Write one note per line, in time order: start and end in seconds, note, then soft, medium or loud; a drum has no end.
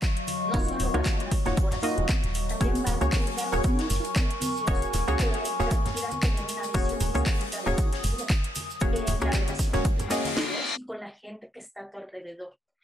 0.00 10.33 F#3 medium
0.00 0.51 A#3 medium
0.00 0.51 D#4 medium
0.00 0.51 F4 medium
0.00 0.51 F#4 medium
0.00 0.52 C#5 medium
0.00 2.57 D#5 medium
0.00 2.57 F5 medium
0.00 2.57 C#6 medium
0.00 kick loud
0.00 snare loud
0.00 clap loud
0.00 closed hi-hat medium
0.00 shaker medium
0.17 closed hi-hat soft
0.27 open hi-hat loud
0.27 high conga medium
0.27 shaker medium
0.54 0.71 D#1 medium
0.54 0.91 A#3 medium
0.54 0.91 D#4 medium
0.54 0.91 F4 medium
0.54 0.91 F#4 medium
0.54 0.91 C#5 loud
0.54 kick loud
0.54 closed hi-hat medium
0.54 shaker medium
0.68 closed hi-hat medium
0.79 0.89 D#1 medium
0.79 open hi-hat loud
0.79 high conga medium
0.79 shaker medium
0.94 1.01 C#2 loud
0.94 1.42 A#3 loud
0.94 1.42 D#4 medium
0.94 1.43 F4 medium
0.94 1.43 F#4 medium
0.94 1.43 C#5 loud
0.94 closed hi-hat soft
1.06 kick loud
1.06 snare loud
1.06 clap loud
1.06 closed hi-hat medium
1.06 shaker medium
1.20 closed hi-hat medium
1.31 kick medium
1.31 open hi-hat loud
1.31 shaker medium
1.46 1.53 D#1 medium
1.46 1.58 A#3 medium
1.46 1.58 D#4 medium
1.46 1.58 F4 medium
1.46 1.58 F#4 medium
1.46 1.58 C#5 medium
1.46 snare soft
1.46 closed hi-hat soft
1.46 low conga medium
1.57 kick loud
1.57 closed hi-hat medium
1.57 shaker medium
1.71 snare soft
1.71 closed hi-hat soft
1.71 low conga medium
1.83 2.58 A#3 medium
1.83 2.58 D#4 medium
1.83 2.58 F4 medium
1.83 2.58 F#4 medium
1.83 2.58 D#5 loud
1.83 open hi-hat loud
1.83 shaker medium
1.98 2.05 D#1 medium
1.98 closed hi-hat soft
1.98 high conga medium
2.08 kick loud
2.08 snare loud
2.08 clap loud
2.08 closed hi-hat medium
2.08 shaker medium
2.24 2.54 D#1 medium
2.24 closed hi-hat soft
2.35 open hi-hat loud
2.35 shaker medium
2.49 closed hi-hat soft
2.60 2.78 D#1 medium
2.60 2.98 A#3 loud
2.60 2.98 C#4 medium
2.60 2.98 F#4 medium
2.60 2.98 G#4 medium
2.60 10.33 A#4 medium
2.60 2.98 C#5 loud
2.60 10.33 G#5 medium
2.60 6.71 C#6 medium
2.60 kick loud
2.60 closed hi-hat medium
2.60 shaker medium
2.75 closed hi-hat soft
2.75 shaker soft
2.86 2.96 D#1 medium
2.86 open hi-hat loud
2.86 muted conga medium
2.86 high conga medium
2.86 low conga medium
2.86 shaker medium
3.01 3.08 C#2 medium
3.01 3.49 A#3 medium
3.01 3.49 C#4 medium
3.01 3.49 F#4 medium
3.01 3.50 G#4 medium
3.01 3.50 C#5 medium
3.01 closed hi-hat soft
3.01 shaker soft
3.13 kick loud
3.13 snare loud
3.13 clap loud
3.13 closed hi-hat medium
3.13 open hi-hat medium
3.13 shaker soft
3.27 closed hi-hat medium
3.38 open hi-hat loud
3.38 shaker medium
3.52 3.60 D#1 medium
3.52 4.65 A#3 medium
3.52 4.65 C#4 medium
3.52 4.65 F#4 medium
3.52 4.65 G#4 medium
3.52 4.65 C#5 medium
3.52 muted conga soft
3.52 low conga medium
3.52 shaker soft
3.64 kick loud
3.64 closed hi-hat medium
3.64 shaker medium
3.78 snare soft
3.78 closed hi-hat soft
3.90 3.99 F#1 loud
3.90 open hi-hat loud
3.90 muted conga soft
3.90 shaker medium
4.05 closed hi-hat soft
4.05 shaker soft
4.16 kick loud
4.16 snare loud
4.16 clap loud
4.16 closed hi-hat medium
4.16 shaker medium
4.31 closed hi-hat soft
4.41 open hi-hat loud
4.41 high conga medium
4.41 shaker loud
4.41 shaker medium
4.57 shaker soft
4.67 4.85 D#1 loud
4.67 5.04 A#3 loud
4.67 5.04 C#4 medium
4.67 5.05 F#4 medium
4.67 5.05 G#4 medium
4.67 5.05 C#5 loud
4.67 kick loud
4.67 closed hi-hat medium
4.67 shaker medium
4.67 shaker soft
4.82 closed hi-hat medium
4.82 shaker soft
4.93 5.03 D#1 medium
4.93 open hi-hat loud
4.93 muted conga medium
4.93 high conga medium
4.93 shaker medium
5.08 5.15 C#2 medium
5.08 5.56 A#3 loud
5.08 5.56 C#4 medium
5.08 5.56 F#4 medium
5.08 5.56 G#4 medium
5.08 5.56 C#5 loud
5.08 closed hi-hat soft
5.08 shaker soft
5.19 kick loud
5.19 snare loud
5.19 clap loud
5.19 closed hi-hat medium
5.19 shaker medium
5.34 closed hi-hat medium
5.45 open hi-hat loud
5.45 shaker medium
5.59 5.67 D#1 medium
5.59 5.71 A#3 medium
5.59 5.71 C#4 medium
5.59 5.72 F#4 medium
5.59 5.72 G#4 medium
5.59 5.72 C#5 loud
5.59 snare soft
5.59 muted conga soft
5.59 low conga medium
5.59 shaker soft
5.71 kick loud
5.71 closed hi-hat medium
5.71 shaker medium
5.85 snare soft
5.85 closed hi-hat soft
5.85 low conga medium
5.97 open hi-hat loud
5.97 shaker medium
6.11 closed hi-hat soft
6.11 high conga medium
6.11 shaker soft
6.23 kick loud
6.23 snare loud
6.23 clap loud
6.23 closed hi-hat medium
6.23 shaker medium
6.37 closed hi-hat medium
6.37 muted conga medium
6.37 shaker soft
6.49 open hi-hat loud
6.49 shaker medium
6.63 closed hi-hat soft
6.63 shaker soft
6.74 6.92 D#1 medium
6.74 7.11 A#3 loud
6.74 7.11 C#4 medium
6.74 7.11 F#4 medium
6.74 7.12 G#4 medium
6.74 7.12 C#5 loud
6.74 10.33 D#6 medium
6.74 kick loud
6.74 closed hi-hat medium
6.74 shaker soft
6.74 shaker medium
6.89 closed hi-hat medium
6.89 closed hi-hat soft
6.89 shaker soft
7.00 7.09 D#1 medium
7.00 open hi-hat loud
7.00 muted conga medium
7.00 high conga medium
7.00 low conga medium
7.00 shaker medium
7.15 7.22 C#2 loud
7.15 7.63 A#3 medium
7.15 7.63 C#4 medium
7.15 7.63 F#4 medium
7.15 7.63 G#4 medium
7.15 7.63 C#5 medium
7.15 closed hi-hat soft
7.15 shaker soft
7.26 kick loud
7.26 snare loud
7.26 clap loud
7.26 closed hi-hat medium
7.26 open hi-hat medium
7.26 shaker soft
7.41 closed hi-hat medium
7.52 open hi-hat loud
7.52 shaker medium
7.66 7.74 D#1 medium
7.66 8.78 A#3 medium
7.66 8.79 C#4 medium
7.66 8.79 F#4 medium
7.66 8.79 G#4 medium
7.66 8.79 C#5 medium
7.66 muted conga medium
7.66 low conga medium
7.66 shaker soft
7.78 kick loud
7.78 closed hi-hat medium
7.78 shaker soft
7.78 shaker medium
7.93 snare soft
7.93 closed hi-hat medium
8.04 8.13 F#1 loud
8.04 open hi-hat loud
8.04 muted conga soft
8.04 shaker medium
8.18 closed hi-hat soft
8.18 shaker soft
8.29 kick loud
8.29 snare loud
8.29 clap loud
8.29 closed hi-hat medium
8.29 shaker medium
8.29 shaker soft
8.44 closed hi-hat medium
8.55 open hi-hat loud
8.55 high conga medium
8.55 shaker medium
8.70 shaker soft
8.81 8.99 D#1 medium
8.81 9.18 A#3 loud
8.81 9.18 C#4 medium
8.81 9.18 F#4 medium
8.81 9.18 G#4 medium
8.81 9.19 C#5 loud
8.81 kick loud
8.81 closed hi-hat medium
8.81 shaker medium
8.81 shaker soft
8.96 closed hi-hat medium
8.96 shaker soft
9.07 9.16 D#1 medium
9.07 open hi-hat loud
9.07 muted conga medium
9.07 high conga medium
9.07 low conga medium
9.07 shaker medium
9.21 9.29 C#2 loud
9.21 9.70 A#3 loud
9.21 9.70 C#4 medium
9.21 9.70 F#4 medium
9.21 9.70 G#4 medium
9.21 9.70 C#5 loud
9.21 closed hi-hat soft
9.21 shaker soft
9.33 kick loud
9.33 snare loud
9.33 clap loud
9.33 closed hi-hat medium
9.33 shaker medium
9.33 shaker soft
9.48 closed hi-hat medium
9.48 high conga medium
9.48 shaker soft
9.59 kick medium
9.59 open hi-hat loud
9.59 shaker medium
9.73 9.81 D#1 medium
9.73 9.85 A#3 medium
9.73 9.85 C#4 medium
9.73 9.85 F#4 medium
9.73 9.85 G#4 medium
9.73 9.86 C#5 loud
9.73 snare soft
9.73 closed hi-hat soft
9.73 muted conga medium
9.73 low conga loud
9.73 shaker soft
9.84 kick loud
9.84 closed hi-hat medium
9.84 reverse cymbal medium
9.84 shaker soft
9.84 shaker medium
9.99 closed hi-hat medium
9.99 low conga medium
9.99 shaker soft
10.10 10.36 A#3 medium
10.10 10.37 C#4 medium
10.10 10.37 F#4 medium
10.10 10.37 G#4 medium
10.10 10.37 D#5 medium
10.10 snare loud
10.10 open hi-hat medium
10.10 open hi-hat loud
10.10 shaker medium
10.24 snare loud
10.24 closed hi-hat soft
10.24 open hi-hat medium
10.24 high conga medium
10.24 shaker soft
10.37 snare loud